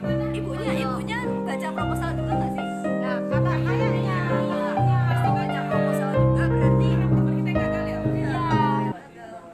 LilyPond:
<<
  \new Staff \with { instrumentName = "Grand piano" } { \time 3/4 \key c \minor \tempo 4 = 124 d''4 c''4 bes'8 c''8 | f''8. ees''16 g''8 f''8 ees''8 d''8 | c''8. bes'16 c''4 c''8 d''8 | g''8. f''16 g''8 f''8 ees''8 d''8 |
c''8. bes'16 c''4 r4 | \key aes \major ees''2 bes''4 | }
  \new Staff \with { instrumentName = "Grand piano" } { \clef bass \time 3/4 \key c \minor c,4 <ees g c'>4 <ees g c'>4 | <c,, c,>4 <ees g c'>4 <ees g c'>4 | <c,, c,>4 <f aes d'>4 <f aes d'>4 | <b,,, b,,>4 <d g d'>4 <d g d'>4 |
<c,, c,>4 <c g ees'>4 <c g ees'>4 | \key aes \major <aes,, aes,>4 <c aes ees'>4 <c aes ees'>4 | }
>>